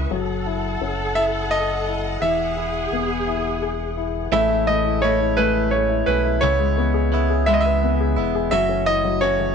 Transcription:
Already playing: grand piano C#3 G#3 E4
0.10 sub bass F#1, grand piano F#3, string section A4 F#5
0.46 grand piano E4
0.80 sub bass F#1, grand piano C#4
1.15 grand piano E4 E5
1.51 grand piano A4 D#5
1.87 grand piano E4
2.20 sub bass E1, grand piano E3 E5, string section G#4
2.57 grand piano E4
2.91 sub bass E1, grand piano B3
3.27 grand piano E4
3.62 grand piano G#4
3.97 grand piano E4
4.31 sub bass A1, clean electric guitar A2 E3 G#3 C#4 E4, grand piano A3 E5
4.50 grand piano E4
4.67 grand piano A3 D#5
4.84 grand piano E4
5.02 clean electric guitar E3 G#3 C#4 E4, grand piano A3 C#5
5.20 grand piano E4
5.37 clean electric guitar A2 E3 G#3 C#4 E4, grand piano A3 B4
5.55 grand piano E4
5.71 grand piano A3 C#5
5.89 grand piano E4
6.06 sub bass B1, clean electric guitar G#3 C#4 E4, grand piano A3 B4
6.25 grand piano E4
6.41 sub bass C#2, clean electric guitar C#3 E3 G#3 B3 E4, grand piano C#3 C#5
6.59 grand piano G#3
6.77 grand piano B3
6.94 grand piano G#4
7.12 clean electric guitar E3 G#3 B3 E4, grand piano E4
7.30 grand piano G#4
7.46 clean electric guitar C#3 E3 G#3 B3 E4, grand piano G#3 E5
7.54 grand piano D#5
7.61 grand piano E5
7.65 grand piano B4
7.83 grand piano B3
8.00 grand piano G#4
8.16 sub bass E1, clean electric guitar G#3 B3 E4, grand piano E4
8.35 grand piano G#4
8.51 sub bass F#1, clean electric guitar F#2 C#3 E3 A3 C#4 F#4, grand piano F#3 E5
8.69 grand piano C#4
8.86 grand piano E4 D#5
9.05 grand piano F#3
9.21 clean electric guitar E3 A3 C#4 F#4, grand piano C#4 C#5
9.40 grand piano F#3

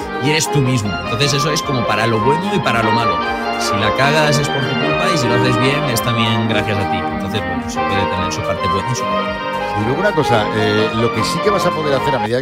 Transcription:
Already playing: double bass section G1, cello section G2
0.04 viola section G4 A#4, violin section G4 G5
0.14 viola section D#4 G4
0.25 viola section G4 A#4, violin section A#4 A#5
0.34 viola section D#4 G4
0.44 double bass section F1, cello section F2, viola section G#3 F4, violin section G#4 G#5
0.54 viola section C4 G#4
0.64 viola section G#3 F4, violin section C5 C6
0.74 viola section C4 G#4
0.84 viola section G#3 F4, violin section F5 F6
0.94 viola section C4 G#4
1.03 viola section G#3 F4, violin section D#5 D#6
1.13 viola section C4 G#4
1.23 viola section G#3 F4, violin section D5 D6
1.32 viola section C4 G#4
1.42 viola section G#3 F4, violin section C5 C6
1.52 viola section C4 G#4
1.62 double bass section G#1, cello section G#2, viola section G#3 F4, violin section D5 D6
1.72 viola section C4 G#4
1.82 viola section G#3 F4, violin section C5 C6
1.92 viola section C4 G#4
2.03 viola section G#3 F4
2.12 viola section C4 G#4
2.22 viola section G#3 F4, violin section A#4 A#5
2.31 viola section C4 G#4
2.41 viola section G#3 F4, violin section G#4 G#5
2.51 viola section C4 G#4
2.61 viola section G#3 F4, violin section C5 C6
2.71 viola section C4 G#4
2.81 double bass section A#1, cello section A#2, viola section F4 G#4, violin section A#4 A#5
2.91 viola section D4 A#4
3.02 viola section F4 G#4, violin section D5 D6
3.11 viola section D4 A#4
3.21 viola section F4 G#4, violin section G5 G6
3.31 viola section D4 A#4
3.41 viola section F4 G#4, violin section F5 F6
3.51 viola section D4 A#4
3.61 viola section F4 G#4, violin section D5 D6
3.72 viola section D4 A#4
3.82 viola section F4 G#4, violin section C5 C6
3.92 viola section D4 A#4
4.02 double bass section D#2, cello section D#2, viola section A#3 G4, violin section A#4 A#5
4.12 viola section D#4 A#4
4.23 viola section A#3 G4, violin section D5 D6
4.33 viola section D#4 A#4
4.43 viola section A#3 G4, violin section G5 G6
4.54 viola section D#4 A#4
4.63 viola section A#3 G4, violin section F5 F6
4.75 viola section D#4 A#4
4.83 viola section A#3 G4, violin section D#5 D#6
4.93 viola section D#4 A#4
5.03 viola section A#3 G4, violin section D5 D6
5.14 viola section D#4 A#4
5.23 double bass section G1, cello section G2, viola section D#4 G4, violin section A#4 A#5
5.44 violin section D#5 D#6
5.64 double bass section G#1, cello section G#2, viola section C4 F4, violin section D5 D6
5.85 violin section C5 C6
6.04 double bass section A#1, cello section A#2, viola section A#3 F4, violin section D5 D6
6.26 violin section A#4 A#5
6.47 double bass section D#2, cello section D#3, viola section A#3 D#4, violin section G4 G5
6.90 cello section D#3
7.11 cello section G3
7.32 cello section C4
7.54 cello section A#3
7.75 cello section D#2, double bass section D#2, violin section G4 G5, viola section C5
7.96 violin section A#4 A#5
8.15 double bass section D#2, cello section D#2, viola section A#4, violin section D#5 D#6
8.36 violin section D5 D6
8.56 double bass section D#2, cello section D#2, viola section G4, violin section C5 C6
8.78 violin section A#4 A#5
8.97 double bass section G1, cello section G2, violin section C5 C6, viola section D#5
9.19 violin section A#4 A#5
9.38 double bass section G1, cello section G2, viola section C5
9.59 violin section G#4 G#5
9.78 double bass section G1, cello section G2, violin section G4 G5, viola section A#4
10.00 violin section A#4 A#5
10.19 double bass section F1, cello section F2, violin section G#4 G#5
10.39 violin section C5 C6
10.58 double bass section F1, cello section F2, violin section F5 F6
10.78 violin section D#5 D#6
10.98 double bass section F1, cello section F2, violin section D5 D6
11.18 violin section C5 C6
11.38 double bass section G#1, cello section G#2, viola section F4, violin section D5 D6
11.59 violin section C5 C6
11.78 double bass section G#1, cello section G#2, viola section G#4
11.98 violin section A#4 A#5
12.17 double bass section G#1, cello section G#2, violin section G#4 G#5, viola section C5

